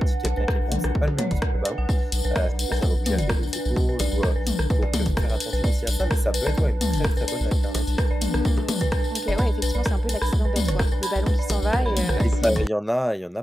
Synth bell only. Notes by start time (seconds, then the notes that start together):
0.01 B4
0.37 B4
0.48 B4
0.84 B4
1.19 C#5
1.31 D5
1.65 B4
1.78 F#5
1.89 B4
2.25 B4
2.36 D5
2.72 B4
3.06 B4
3.19 D5
3.53 B4
3.89 B4
4.00 D5
4.36 B4
4.70 B4
4.83 D5
5.17 B4
5.53 B4
5.64 D5
6.00 B4
6.34 B4
6.47 D5
6.81 B4
7.17 B4
7.28 D5
7.64 B4
7.98 B4
8.11 D5
8.45 B4
8.81 B4
8.92 B4
9.28 D5
9.39 B5
9.62 B4
9.75 D5
10.09 B4
10.22 B5
10.45 B4
10.56 D5
10.92 B4
11.03 B5
11.26 B4
11.39 D5
11.73 B4
11.86 B5
12.09 B4
12.20 D5
12.56 B4